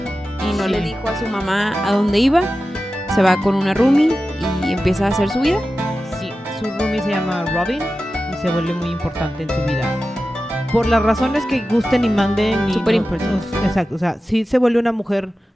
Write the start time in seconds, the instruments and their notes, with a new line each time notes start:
0.05 upright bass D2, steel-string acoustic guitar D3, five-string banjo D3, mandolin F#5
0.24 five-string banjo D4, mandolin A4
0.39 steel-string acoustic guitar D3 A3 C4 F#4, five-string banjo A3, mandolin C4 F#4 C5 D5 A5
0.58 steel-string acoustic guitar C4 F#4, five-string banjo D4, mandolin E5
0.73 upright bass A1, steel-string acoustic guitar A2, five-string banjo A3, mandolin F#5
0.92 five-string banjo D4
1.05 steel-string acoustic guitar D3 A3 C4 F#4, mandolin C4 F#4 D5 A5, five-string banjo D4
1.25 five-string banjo C4, steel-string acoustic guitar C4 F#4, mandolin F#5
1.40 upright bass E2, steel-string acoustic guitar E2, five-string banjo G3, mandolin G5
1.59 five-string banjo B3, mandolin B5
1.73 steel-string acoustic guitar E3 G3 B3 E4, mandolin B3 E4 B4 G5 D6, five-string banjo E4
1.92 five-string banjo G3, steel-string acoustic guitar B3 E4, mandolin B5
2.08 upright bass B1, steel-string acoustic guitar B2, five-string banjo E4
2.27 five-string banjo B3
2.41 steel-string acoustic guitar E3 G3 B3 E4, mandolin B3 E4 B4 G5, five-string banjo G4
2.61 five-string banjo B3
2.75 upright bass G2, steel-string acoustic guitar G2, five-string banjo B3, resonator guitar played with a steel bar B4, mandolin G5
2.93 five-string banjo D4, mandolin A5
3.08 upright bass G2, steel-string acoustic guitar D3 G3 B3 G4, five-string banjo G3, mandolin B3 G4 D5 G5 B5
3.27 five-string banjo D4, mandolin C6
3.42 upright bass F#2, steel-string acoustic guitar D3, mandolin B5
3.61 five-string banjo G4, mandolin A5
3.75 upright bass E2, steel-string acoustic guitar D3 G3 B3 G4, mandolin B3 G4 D5 G5, five-string banjo D4
3.95 five-string banjo G3, steel-string acoustic guitar B3 G4, mandolin F#5
4.09 upright bass D2, steel-string acoustic guitar D3, five-string banjo D4, resonator guitar played with a steel bar A4, mandolin E5
4.28 five-string banjo D4, mandolin A4
4.42 steel-string acoustic guitar D3 A3 D4 E4, mandolin A3 E4 D5 A5, five-string banjo A3
4.62 five-string banjo D4, steel-string acoustic guitar D4 E4, mandolin F#5
4.77 upright bass A1, steel-string acoustic guitar E3, five-string banjo A3, mandolin E5
4.96 five-string banjo G4, mandolin A4
5.10 steel-string acoustic guitar B2, mandolin A3 E4 D5 A5, five-string banjo D4
5.30 five-string banjo A3, mandolin F#5
5.44 upright bass C2, steel-string acoustic guitar C3, five-string banjo E3, resonator guitar played with a steel bar C5, mandolin E5
5.63 five-string banjo E4
5.78 steel-string acoustic guitar E3 A3 C4 E4, mandolin A3 E4 C5 A5, five-string banjo A3
5.96 five-string banjo G4
6.12 upright bass A2, steel-string acoustic guitar B2, five-string banjo A3, mandolin E5
6.30 five-string banjo G4, mandolin A4
6.45 steel-string acoustic guitar C3, mandolin A3 E4 C5 A5, five-string banjo E4
6.64 five-string banjo C4, mandolin E5
6.79 upright bass D2, steel-string acoustic guitar D3, five-string banjo A3, resonator guitar played with a steel bar D5, mandolin F#5
6.98 five-string banjo D4, mandolin A5
7.12 steel-string acoustic guitar D3 A3 D4 F#4, mandolin A3 F#4 D5 F#5 B5, five-string banjo A3
7.31 five-string banjo D4, steel-string acoustic guitar F#4, mandolin G#5
7.46 upright bass A1, steel-string acoustic guitar A2, five-string banjo A3, mandolin A5
7.65 five-string banjo D4, mandolin G5
7.79 steel-string acoustic guitar D3 A3 D4 F#4, mandolin A3 F#4 D5 F#5, five-string banjo D4
7.98 five-string banjo A3, steel-string acoustic guitar D4 F#4, mandolin E5
8.13 upright bass D2, steel-string acoustic guitar D3, five-string banjo A3, mandolin F#5
8.32 mandolin E5
8.47 steel-string acoustic guitar D3 A3 D4 F#4, mandolin A3 F#4 D5 F#5, five-string banjo D4
8.66 five-string banjo A3, steel-string acoustic guitar D4 F#4, mandolin C5
8.82 upright bass E2, steel-string acoustic guitar E3, five-string banjo D4, mandolin D5
9.00 five-string banjo D4, mandolin F#4
9.15 upright bass D2, steel-string acoustic guitar D3, mandolin A3 F#4 D5 F#5, five-string banjo D4
9.35 five-string banjo D4
9.49 upright bass C2, steel-string acoustic guitar C3, five-string banjo G3, resonator guitar played with a steel bar C5, mandolin E5
9.68 mandolin A5
9.82 steel-string acoustic guitar E3 G3 C4 E4, mandolin C4 E4 C5 G5 C6, five-string banjo E4
10.01 five-string banjo G3, mandolin A#5
10.16 upright bass B1, steel-string acoustic guitar B2, five-string banjo E4, mandolin B5
10.35 five-string banjo C4, mandolin D5
10.49 upright bass C2, steel-string acoustic guitar C3, mandolin C4 E4 C5 G5, five-string banjo G4
10.68 five-string banjo C4, mandolin C6
10.83 upright bass D2, steel-string acoustic guitar D3, five-string banjo A3, resonator guitar played with a steel bar A4, mandolin D6
11.03 five-string banjo C4
11.17 steel-string acoustic guitar D3 A3 C4 F#4, mandolin C4 F#4 D5 A5, five-string banjo D4
11.35 five-string banjo A3, steel-string acoustic guitar C4 F#4, mandolin B5
11.51 upright bass B1, steel-string acoustic guitar A2, five-string banjo D4, mandolin A5
11.70 five-string banjo C4, mandolin G5
11.84 upright bass A1, steel-string acoustic guitar D3 A3 C4 F#4, mandolin C4 F#4 D5 F#5 A5, five-string banjo D4
12.03 five-string banjo C4, steel-string acoustic guitar C4 F#4, mandolin E5
12.17 upright bass G1, steel-string acoustic guitar G2, five-string banjo G3, resonator guitar played with a steel bar G4, mandolin D5
12.37 five-string banjo D4, mandolin C5
12.51 steel-string acoustic guitar D3 G3 B3 G4, five-string banjo G3, mandolin B3 G4 B4 D5 G5
12.70 steel-string acoustic guitar B3 G4, five-string banjo G4, mandolin B4
12.86 upright bass D2, steel-string acoustic guitar D3, five-string banjo G3
13.05 five-string banjo G4
13.19 steel-string acoustic guitar D3 G3 B3 G4, mandolin B3 G4 D5 G5, five-string banjo B3
13.38 five-string banjo G3, steel-string acoustic guitar B3 G4
13.52 upright bass G1, steel-string acoustic guitar G2 B2 D3 G3 B3 G4, five-string banjo G3 B3, mandolin B3 G4 B4 D5 G5, resonator guitar played with a steel bar B4
13.57 five-string banjo D4 G4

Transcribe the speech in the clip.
Y no Sí. le dijo a su mamá a dónde iba, se va con una roomie y empieza a hacer su vida. Sí, su roomie se llama Robin y se vuelve muy importante en su vida. Por las razones que gusten y manden. y Súper no- importante. o- exacto, o sea, sí se vuelve una mujer,